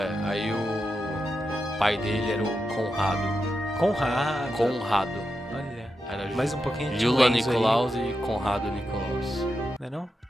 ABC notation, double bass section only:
X:1
M:4/4
L:1/8
Q:1/4=124
K:Eb
V:1 name="Double bass section" clef=bass
A,,,2 z2 E,,2 z2 | A,,,2 z2 G,,,2 z2 | B,,,2 z2 F,,,2 z2 | E,,8 |
C,,8 |]